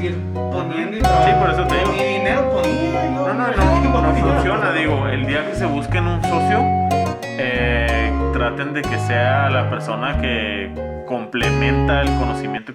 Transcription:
0.00 0.54 F#2 medium
0.00 0.62 D#3 medium
0.00 0.34 F#3 medium
0.00 0.63 F#4 medium
0.35 0.87 F#4 soft
0.35 0.87 B4 soft
0.35 0.87 D#5 medium
1.00 1.84 C2 loud
1.00 1.62 D#3 loud
1.00 1.62 C4 medium
1.04 1.68 F#4 loud
1.65 1.81 C3 medium
1.65 2.16 G#4 medium
1.65 2.16 C5 medium
1.65 2.16 F#5 medium
1.69 1.82 F4 loud
1.85 1.98 C3 medium
1.85 1.99 D#4 medium
1.99 2.59 G#2 medium
1.99 2.64 C4 medium
2.28 3.12 D#2 medium
2.28 2.91 C4 medium
2.64 3.55 C3 medium
2.64 3.61 D#4 medium
2.94 3.45 G#4 soft
2.94 3.45 C5 soft
2.94 3.45 F#5 medium
3.57 4.42 C#2 loud
3.57 5.85 C#3 medium
3.57 4.21 C#4 medium
3.61 5.87 F4 medium
4.25 4.76 G#4 soft
4.25 4.59 C#5 soft
4.25 4.77 F5 medium
4.59 4.88 B4 medium
4.87 5.31 G#1 medium
4.87 5.54 G#3 medium
4.87 5.20 C#5 medium
5.24 5.54 D#5 medium
5.56 5.86 A#1 medium
5.60 6.12 G#4 soft
5.60 6.12 C#5 soft
5.60 5.89 F5 medium
5.88 6.19 G#1 medium
5.88 6.22 G#5 medium
6.22 7.08 F#2 medium
6.22 6.85 C#3 medium
6.22 6.88 F#3 medium
6.22 6.90 F#4 loud
6.88 7.03 C#3 medium
6.88 7.06 F4 medium
6.88 7.42 F#4 soft
6.88 7.42 A#4 soft
6.88 7.43 C#5 medium
7.04 7.11 B2 medium
7.04 7.11 D#4 medium
7.19 7.81 A#2 medium
7.19 7.89 C#4 medium
7.55 8.40 C#2 medium
7.55 8.18 C#3 medium
7.87 8.81 C#3 medium
7.87 8.82 F4 medium
8.19 8.72 F#3 soft
8.19 8.72 A#4 soft
8.19 8.72 C#5 soft
8.82 9.68 G#2 loud
8.82 11.04 D#3 medium
8.82 9.48 G#3 medium
8.82 11.05 F#4 medium
9.50 10.01 F#4 medium
9.50 10.01 G#4 soft
9.50 10.02 C5 medium
10.12 10.97 D#2 medium
10.12 10.75 D#3 medium
10.76 11.28 F#4 soft
10.76 11.27 G#4 soft
10.76 11.28 C5 medium
11.40 12.24 C#2 medium
11.40 12.03 C#3 medium
11.40 12.02 C#3 loud
11.40 12.02 G#4 loud
12.03 12.57 C#3 medium
12.03 12.55 C#4 medium
12.03 12.55 F#4 soft
12.03 12.57 F#4 medium
12.03 12.56 G#4 medium

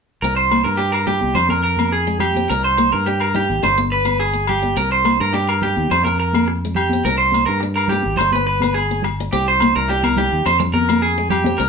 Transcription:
0.22 0.63 C2 medium
0.22 0.47 C4 medium
0.22 0.36 A#4 medium
0.36 0.64 C5 medium
0.51 0.75 A#3 medium
0.51 low agogo medium
0.64 1.19 G2 medium
0.64 0.78 A#4 medium
0.77 1.03 D4 medium
0.77 0.92 G4 medium
0.92 1.06 A#4 medium
0.92 low agogo soft
1.07 1.31 D#4 medium
1.07 1.34 G4 medium
1.07 low conga medium
1.21 1.35 C2 medium
1.21 high conga medium
1.35 2.46 F2 medium
1.35 1.48 D4 medium
1.35 1.49 C5 medium
1.35 low conga medium
1.35 low agogo medium
1.49 1.74 C4 medium
1.49 1.62 A#4 medium
1.49 high conga medium
1.64 1.91 A#4 medium
1.77 2.03 A#3 medium
1.77 high conga medium
1.77 low agogo medium
1.92 2.20 G#4 medium
2.07 2.31 G#3 medium
2.19 2.48 G4 medium
2.19 low conga medium
2.19 low agogo medium
2.35 2.48 C4 medium
2.35 high conga medium
2.50 2.91 C2 medium
2.50 2.74 C4 medium
2.50 2.64 A#4 medium
2.64 2.91 C5 medium
2.77 3.02 A#3 medium
2.77 low agogo medium
2.92 3.47 G2 medium
2.92 3.06 A#4 medium
3.06 3.31 D4 medium
3.06 3.20 G4 medium
3.20 3.34 A#4 medium
3.20 low agogo soft
3.34 3.59 D#4 medium
3.34 3.62 G4 medium
3.34 low conga medium
3.49 3.63 G#1 medium
3.49 high conga soft
3.63 4.74 G1 medium
3.63 3.75 D4 medium
3.63 3.78 C5 medium
3.63 low conga medium
3.63 low agogo soft
3.78 4.02 C4 medium
3.78 high conga medium
3.92 4.19 B4 medium
4.05 4.30 B3 medium
4.05 high conga medium
4.05 low agogo medium
4.20 4.47 G#4 medium
4.33 4.58 B3 medium
4.47 4.76 G4 medium
4.47 low conga medium
4.47 low agogo medium
4.62 4.75 D4 medium
4.62 high conga medium
4.76 5.18 C2 medium
4.76 5.01 C4 medium
4.76 4.91 A#4 medium
4.92 5.19 C5 medium
5.05 5.29 A#3 medium
5.05 low agogo medium
5.20 5.74 G2 medium
5.20 5.34 A#4 medium
5.33 5.58 D4 medium
5.33 5.48 G4 medium
5.49 5.62 A#4 medium
5.49 low agogo medium
5.62 5.87 D#4 medium
5.62 5.90 G4 medium
5.62 low conga medium
5.76 5.90 D#2 medium
5.76 high conga soft
5.89 7.01 F2 medium
5.89 6.04 D4 medium
5.89 6.04 C5 medium
5.89 low conga medium
5.89 low agogo medium
6.05 6.30 C4 medium
6.05 6.18 A#4 medium
6.05 high conga medium
6.20 6.47 A#4 medium
6.33 6.59 A#3 medium
6.33 high conga medium
6.33 low agogo medium
6.48 muted clean electric guitar stroke medium
6.65 6.88 G#3 medium
6.75 7.03 G4 medium
6.75 low conga medium
6.75 low agogo medium
6.89 7.04 C4 medium
6.89 high conga medium
7.05 7.45 C2 medium
7.05 7.29 C4 medium
7.05 7.17 A#4 medium
7.18 7.46 C5 medium
7.32 7.58 A#3 medium
7.32 high conga medium
7.32 low agogo medium
7.46 8.02 G2 medium
7.46 7.60 A#4 medium
7.60 7.86 D4 medium
7.60 muted clean electric guitar stroke medium
7.76 7.89 A#4 medium
7.76 low agogo medium
7.88 8.17 G4 medium
7.88 low conga medium
7.92 8.15 D#4 medium
8.02 8.18 G#1 medium
8.02 high conga soft
8.16 9.28 G1 medium
8.16 8.32 C5 medium
8.16 low conga medium
8.16 low agogo medium
8.21 8.32 D4 medium
8.32 8.58 C4 medium
8.32 8.46 B4 medium
8.32 high conga medium
8.47 8.74 B4 medium
8.60 8.86 B3 medium
8.60 high conga medium
8.60 low agogo medium
8.74 9.02 G#4 medium
8.91 9.14 B3 medium
9.02 muted clean electric guitar stroke medium
9.02 low conga medium
9.02 low agogo medium
9.20 9.31 D4 medium
9.32 9.73 C2 medium
9.32 9.56 C4 medium
9.32 9.46 G4 medium
9.48 9.74 C5 medium
9.60 9.85 A#3 medium
9.60 high conga medium
9.60 low agogo medium
9.76 10.29 C2 medium
9.76 9.89 A#4 medium
9.89 10.14 D4 medium
9.89 10.03 G4 medium
10.03 10.17 A#4 medium
10.03 high conga medium
10.03 low agogo medium
10.16 10.42 D#4 medium
10.16 10.44 G4 medium
10.16 low conga medium
10.32 10.45 D#2 medium
10.46 11.55 F2 medium
10.46 10.59 C5 medium
10.46 muted steel-string acoustic guitar stroke medium
10.46 low agogo medium
10.60 10.84 C4 medium
10.60 muted clean electric guitar stroke medium
10.60 low conga medium
10.74 11.01 A#4 medium
10.74 high conga medium
10.89 11.13 A#3 medium
10.89 low agogo medium
11.02 11.29 G#4 medium
11.18 11.41 G#3 medium
11.30 11.57 G4 medium
11.30 low conga medium
11.30 low agogo medium
11.44 11.57 C4 medium
11.44 high conga medium
11.58 11.69 C2 medium
11.58 11.69 C4 medium
11.58 11.69 A#4 medium

